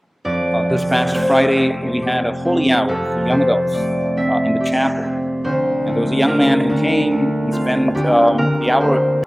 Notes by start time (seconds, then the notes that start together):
0.25 F2 D5
0.69 C3
1.14 A3 C5
1.58 C4
2.02 G4
2.45 C4
2.88 F2 A4
3.30 C3 C5
3.73 A3 D5
4.17 C4 E5
4.60 G4
5.03 C4
5.44 D2 C5
5.87 A3
6.28 D4 F4 A#4
6.70 D2
7.11 A3
7.52 C4 F4
7.95 D2 G4
8.38 D3 A#4
8.80 A#3 C5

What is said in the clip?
Uh, this past Friday, we had a holy hour for young adults uh, in the chapel. And there was a young man who came. He spent um, the hour,